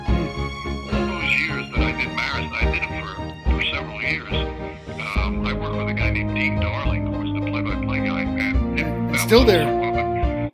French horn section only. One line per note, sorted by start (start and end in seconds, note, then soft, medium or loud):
0.65 0.75 G#3 medium
0.65 0.75 F4 medium
1.49 1.59 G#3 medium
1.49 1.59 F4 medium
2.35 2.44 A#3 medium
2.35 2.44 G4 medium
3.19 3.29 A#3 medium
3.19 3.28 G4 medium
4.02 4.13 A#3 soft
4.02 4.12 G4 soft
4.88 4.97 A#3 soft
4.88 4.98 G4 soft
5.16 5.96 G#3 medium
6.02 6.85 D#4 loud
6.85 7.68 D4 medium
7.72 8.55 C4 medium
8.56 9.38 A#3 medium
9.39 10.23 F4 loud
10.25 10.50 D4 medium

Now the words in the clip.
Hmm. All those years that I did Marist, and I did them for for several years. Um, I worked with a guy named Dean Darling, who was the play-by-play guy, and. And still there. One of the,